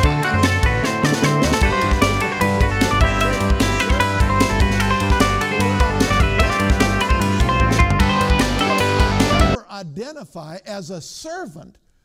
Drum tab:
CC |----------------|x---------------|----------------|----------------|
RD |x-x-x-x---------|--x-x-x-x-x-x-x-|x-x-x-x-x-x-x-x-|x-x-x-x-x-x-x-x-|
SD |----o---o-ooo-oo|---ooo------o---|-o--o-oo----o--o|---oo-------oo--|
FT |----------------|----------------|----------------|----------------|
BD |o-----o---------|o--o------o---o-|---o---o--o---o-|---o------o---o-|

CC |----------------|----------------|
RD |x-x-x-x-x-x-----|x-x-x-x-x-x-x-x-|
SD |-o-oo--------o--|----o-------o---|
FT |---------------o|----------------|
BD |o--o---o--o-o-o-|o--o------o---o-|